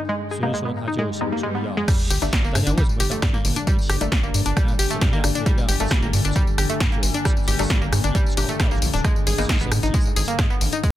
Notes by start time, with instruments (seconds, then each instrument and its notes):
Already playing: synth drone G2 D3
0.09 synth arpeggio sound G#3
0.31 synth arpeggio sound G#4
0.43 synth stab G#3 B3 D#4, synth arpeggio sound A#3
0.54 synth arpeggio sound G#3
0.65 synth arpeggio sound B3
0.88 synth arpeggio sound D#4
0.98 synth arpeggio sound G#3, swell
1.21 synth stab G#3 B3 D#4, synth arpeggio sound G#3
1.32 synth arpeggio sound A#3
1.43 synth arpeggio sound G#3
1.55 synth arpeggio sound B3
1.77 synth arpeggio sound G#3
1.88 synth drone G2 D3, synth arpeggio sound G3, kick, cross-stick, closed hi-hat, tambourine, crash, sub drop
2.00 tambourine
2.10 analog synth bass G1, synth arpeggio sound G4, open hi-hat, tambourine
2.22 analog synth bass G1, synth stab G3 A#3 D4, synth arpeggio sound A3, closed hi-hat, tambourine
2.33 synth arpeggio sound G3, kick, snare, closed hi-hat, tambourine
2.44 analog synth bass G1, synth arpeggio sound A#3, tambourine
2.55 analog synth bass G2, cross-stick, open hi-hat, tambourine
2.67 analog synth bass G1, synth arpeggio sound D4, closed hi-hat, tambourine
2.78 synth arpeggio sound G3, kick, closed hi-hat, tambourine
2.89 tambourine
3.00 analog synth bass G1, synth arpeggio sound G4, open hi-hat, tambourine
3.11 synth arpeggio sound A3, closed hi-hat, tambourine
3.22 analog synth bass G2, synth arpeggio sound G3, kick, cross-stick, snare, closed hi-hat, tambourine
3.34 synth arpeggio sound A#3, tambourine
3.45 analog synth bass G1, open hi-hat, tambourine
3.56 synth arpeggio sound D4, closed hi-hat, tambourine
3.67 synth arpeggio sound G3, kick, closed hi-hat, tambourine
3.79 tambourine
3.90 analog synth bass G1, synth arpeggio sound G4, cross-stick, open hi-hat, tambourine
4.01 analog synth bass G1, synth stab G3 A#3 D4, synth arpeggio sound A3, closed hi-hat, tambourine
4.12 synth arpeggio sound G3, kick, snare, closed hi-hat, tambourine
4.23 analog synth bass G1, synth arpeggio sound A#3, tambourine
4.34 analog synth bass G2, open hi-hat, tambourine
4.46 analog synth bass G1, synth arpeggio sound D4, closed hi-hat, tambourine
4.57 synth arpeggio sound G3, kick, cross-stick, closed hi-hat, tambourine
4.68 tambourine
4.79 analog synth bass G1, synth arpeggio sound G4, open hi-hat, tambourine
4.90 synth arpeggio sound A3, closed hi-hat, tambourine
5.01 analog synth bass G2, synth arpeggio sound G3, kick, snare, closed hi-hat, tambourine
5.13 synth arpeggio sound A#3, tambourine
5.24 analog synth bass G1, synth stab G3 A#3 D4, cross-stick, open hi-hat, tambourine
5.35 synth arpeggio sound D4, closed hi-hat, tambourine
5.46 synth arpeggio sound G3, kick, closed hi-hat, tambourine
5.58 tambourine
5.69 analog synth bass G1, synth arpeggio sound G4, open hi-hat, tambourine
5.80 analog synth bass G1, synth stab G3 A#3 D4, synth arpeggio sound A3, closed hi-hat, tambourine
5.91 synth arpeggio sound G3, kick, cross-stick, snare, closed hi-hat, tambourine
6.02 analog synth bass G1, synth arpeggio sound A#3, tambourine
6.13 analog synth bass G2, open hi-hat, tambourine
6.25 analog synth bass G1, synth arpeggio sound D4, closed hi-hat, tambourine
6.36 synth arpeggio sound G3, kick, closed hi-hat, tambourine
6.47 tambourine
6.58 analog synth bass G1, synth arpeggio sound G4, cross-stick, open hi-hat, tambourine
6.70 synth arpeggio sound A3, closed hi-hat, tambourine
6.80 analog synth bass G2, synth arpeggio sound G3, kick, snare, closed hi-hat, tambourine
6.92 synth arpeggio sound A#3, tambourine
7.03 analog synth bass G1, open hi-hat, tambourine
7.14 synth arpeggio sound D4, closed hi-hat, tambourine
7.25 synth arpeggio sound G3, kick, cross-stick, closed hi-hat, tambourine
7.37 tambourine
7.48 analog synth bass G1, synth arpeggio sound G4, open hi-hat, tambourine
7.59 analog synth bass G1, synth stab G3 A#3 D4, synth arpeggio sound A3, closed hi-hat, tambourine
7.70 synth arpeggio sound G3, kick, snare, closed hi-hat, tambourine
7.82 analog synth bass G1, synth arpeggio sound A#3, tambourine
7.92 analog synth bass G2, cross-stick, open hi-hat, tambourine
8.04 analog synth bass G1, synth arpeggio sound D4, closed hi-hat, tambourine
8.15 synth arpeggio sound G3, kick, closed hi-hat, tambourine
8.26 tambourine
8.37 analog synth bass G1, synth stab G3 A#3 D4, synth arpeggio sound G4, open hi-hat, tambourine
8.49 synth arpeggio sound A3, closed hi-hat, tambourine
8.60 synth arpeggio sound G3, kick, cross-stick, snare, closed hi-hat, tambourine
8.71 analog synth bass A1, synth arpeggio sound A#3, tambourine
8.82 analog synth bass A#1, open hi-hat, tambourine
8.94 analog synth bass D1, synth arpeggio sound D4, closed hi-hat, tambourine
9.04 synth arpeggio sound G#3, kick, cross-stick, closed hi-hat, tambourine
9.16 tambourine
9.27 analog synth bass G#1, synth arpeggio sound G#4, open hi-hat, tambourine
9.38 analog synth bass G#1, synth stab G#3 B3 D#4, synth arpeggio sound A#3, closed hi-hat, tambourine
9.49 synth arpeggio sound G#3, kick, snare, closed hi-hat, tambourine
9.61 analog synth bass G#1, synth arpeggio sound B3, tambourine
9.72 analog synth bass G#2, cross-stick, open hi-hat, tambourine
9.83 analog synth bass G#1, synth arpeggio sound D#4, closed hi-hat, tambourine
9.94 synth arpeggio sound G#3, kick, closed hi-hat, tambourine
10.05 tambourine
10.16 analog synth bass G#1, synth arpeggio sound G#4, open hi-hat, tambourine
10.28 synth arpeggio sound A#3, closed hi-hat, tambourine
10.39 analog synth bass G#2, synth arpeggio sound G#3, kick, cross-stick, snare, closed hi-hat, tambourine
10.50 synth arpeggio sound B3, tambourine
10.61 analog synth bass G#1, open hi-hat, tambourine
10.73 synth arpeggio sound D#4, closed hi-hat, tambourine
10.84 synth arpeggio sound G#3, kick, closed hi-hat, tambourine